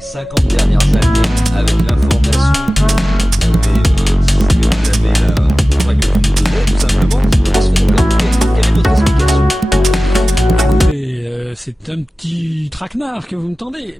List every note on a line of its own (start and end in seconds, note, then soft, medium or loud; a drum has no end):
0.00 0.33 F#4 medium
0.00 0.33 C#5 medium
0.00 0.38 C#5 medium
0.00 0.33 E5 medium
0.37 1.01 F#1 loud
0.37 kick loud
0.37 closed hi-hat medium
0.50 closed hi-hat soft
0.59 closed hi-hat medium
0.80 closed hi-hat medium
0.93 high conga loud
1.02 1.88 A1 medium
1.02 1.22 E4 medium
1.02 kick medium
1.02 closed hi-hat medium
1.15 closed hi-hat soft
1.24 1.58 B3 loud
1.24 snare loud
1.24 closed hi-hat medium
1.37 shaker medium
1.46 closed hi-hat medium
1.46 high conga medium
1.46 shaker medium
1.68 closed hi-hat medium
1.80 low conga medium
1.89 2.53 C#2 loud
1.89 kick loud
2.02 high conga loud
2.11 kick loud
2.11 closed hi-hat medium
2.24 closed hi-hat soft
2.33 2.67 C#4 loud
2.33 closed hi-hat medium
2.33 shaker medium
2.54 closed hi-hat medium
2.68 high conga loud
2.76 3.40 F#1 medium
2.76 3.20 A3 loud
2.76 closed hi-hat medium
2.89 closed hi-hat soft
2.89 shaker medium
2.98 snare loud
2.98 closed hi-hat medium
3.19 closed hi-hat medium
3.19 high conga medium
3.33 shaker medium
3.41 3.83 A1 loud
3.41 closed hi-hat medium
3.54 low conga medium
3.63 shaker medium
3.75 high conga loud
3.85 4.49 F#1 loud
3.85 kick loud
3.85 closed hi-hat medium
3.98 closed hi-hat soft
4.07 closed hi-hat medium
4.28 closed hi-hat medium
4.41 high conga medium
4.50 5.35 A1 medium
4.50 kick medium
4.50 closed hi-hat medium
4.63 closed hi-hat soft
4.72 snare loud
4.72 closed hi-hat medium
4.85 shaker medium
4.93 closed hi-hat medium
4.93 high conga medium
4.93 shaker medium
5.15 closed hi-hat medium
5.29 low conga medium
5.37 6.01 C#2 loud
5.37 kick loud
5.50 high conga loud
5.59 kick loud
5.59 closed hi-hat medium
5.72 closed hi-hat soft
5.80 closed hi-hat medium
5.80 low conga medium
5.80 shaker medium
6.02 6.88 F#1 medium
6.02 closed hi-hat medium
6.15 high conga loud
6.24 closed hi-hat medium
6.37 closed hi-hat soft
6.37 shaker medium
6.46 snare loud
6.46 closed hi-hat medium
6.67 closed hi-hat medium
6.67 high conga medium
6.80 shaker medium
6.89 7.31 F#1 loud
6.89 closed hi-hat medium
7.02 low conga medium
7.11 shaker soft
7.24 high conga medium
7.32 7.96 F#1 loud
7.32 10.91 F#4 medium
7.32 10.91 C#5 medium
7.32 10.91 F#5 medium
7.32 kick loud
7.32 closed hi-hat medium
7.45 closed hi-hat soft
7.54 7.66 A3 medium
7.54 7.66 C#4 medium
7.54 7.66 F#4 medium
7.54 closed hi-hat soft
7.76 closed hi-hat medium
7.89 high conga loud
7.98 8.83 A1 loud
7.98 8.15 A3 medium
7.98 8.15 C#4 medium
7.98 8.18 E4 loud
7.98 8.15 F#4 medium
7.98 kick medium
7.98 closed hi-hat medium
8.11 closed hi-hat soft
8.19 8.54 B3 loud
8.19 snare loud
8.19 closed hi-hat medium
8.32 shaker soft
8.41 8.53 A3 loud
8.41 8.53 C#4 medium
8.41 8.53 F#4 loud
8.41 closed hi-hat medium
8.41 high conga medium
8.41 shaker medium
8.63 closed hi-hat medium
8.75 low conga medium
8.85 9.49 C#2 loud
8.85 8.97 A3 loud
8.85 8.97 C#4 medium
8.85 8.97 F#4 loud
8.85 kick loud
8.97 9.17 E4 medium
8.97 high conga medium
9.06 kick loud
9.06 closed hi-hat medium
9.19 9.63 F#4 loud
9.19 closed hi-hat soft
9.28 9.40 A3 medium
9.28 9.40 C#4 medium
9.28 9.40 F#4 loud
9.28 closed hi-hat medium
9.28 shaker medium
9.50 closed hi-hat medium
9.62 high conga medium
9.72 10.36 F#1 loud
9.72 9.89 A3 medium
9.72 9.89 C#4 medium
9.72 9.89 F#4 medium
9.72 closed hi-hat soft
9.85 closed hi-hat soft
9.85 shaker medium
9.94 snare loud
9.94 closed hi-hat medium
10.15 10.27 A3 loud
10.15 10.27 C#4 medium
10.15 10.27 F#4 loud
10.15 closed hi-hat medium
10.15 high conga medium
10.28 shaker medium
10.37 10.79 A1 loud
10.37 closed hi-hat medium
10.50 low conga medium
10.59 10.70 A3 loud
10.59 10.71 C#4 medium
10.59 10.70 F#4 loud
10.59 shaker medium
10.72 high conga medium
10.80 10.91 F#1 loud
10.80 kick loud
10.80 closed hi-hat medium